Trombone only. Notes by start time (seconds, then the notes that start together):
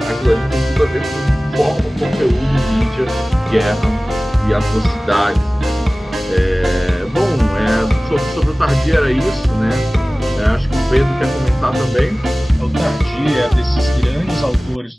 2.30 A3
3.07 A#3
3.30 C4
3.69 A#3
4.08 C4
4.83 A#3
5.09 G#3
5.61 A#3
5.86 G#3
7.16 C4
7.38 D4
7.89 C4
8.87 C#4
8.95 D4
9.47 C4
9.96 E4
10.75 E4
10.98 F4
11.24 D4
11.48 C4
12.78 E4
13.04 F4
13.30 A4
13.54 F4